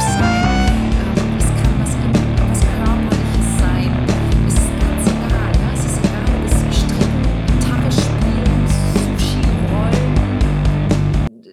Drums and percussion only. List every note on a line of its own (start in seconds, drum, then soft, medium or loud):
0.07 high tom medium
0.19 mid tom medium
0.43 floor tom loud
0.55 floor tom medium
0.67 kick loud
0.67 crash loud
0.92 kick medium
0.92 open hi-hat soft
1.15 snare loud
1.15 open hi-hat medium
1.40 kick medium
1.40 open hi-hat soft
1.65 kick loud
1.65 open hi-hat medium
1.89 open hi-hat medium
2.13 snare loud
2.13 open hi-hat medium
2.37 kick medium
2.37 open hi-hat medium
2.62 kick loud
2.62 open hi-hat medium
2.86 kick medium
2.86 open hi-hat medium
3.10 snare loud
3.10 open hi-hat medium
3.34 kick medium
3.34 open hi-hat medium
3.59 kick loud
3.59 open hi-hat medium
3.83 open hi-hat medium
4.07 snare loud
4.07 open hi-hat medium
4.32 kick medium
4.32 open hi-hat medium
4.56 kick loud
4.56 open hi-hat medium
4.81 kick medium
4.81 open hi-hat medium
5.05 snare loud
5.05 open hi-hat medium
5.30 kick medium
5.30 open hi-hat medium
5.54 kick loud
5.54 open hi-hat medium
5.79 open hi-hat soft
6.03 snare loud
6.03 open hi-hat medium
6.27 kick medium
6.27 open hi-hat medium
6.51 kick loud
6.51 open hi-hat medium
6.76 kick medium
6.76 open hi-hat medium
7.00 snare loud
7.00 open hi-hat medium
7.23 kick medium
7.23 open hi-hat medium
7.48 kick loud
7.48 open hi-hat medium
7.73 open hi-hat soft
7.97 snare loud
7.97 open hi-hat medium
8.21 kick medium
8.21 open hi-hat medium
8.46 kick loud
8.46 open hi-hat medium
8.70 kick medium
8.70 open hi-hat medium
8.94 snare medium
8.94 open hi-hat medium
9.19 kick medium
9.19 open hi-hat medium
9.43 kick loud
9.43 open hi-hat medium
9.68 open hi-hat soft
9.92 snare medium
9.92 open hi-hat medium
10.16 kick medium
10.16 open hi-hat medium
10.41 kick loud
10.41 open hi-hat medium
10.65 kick medium
10.65 open hi-hat soft
10.89 snare loud
10.89 open hi-hat medium
11.13 kick medium
11.13 open hi-hat medium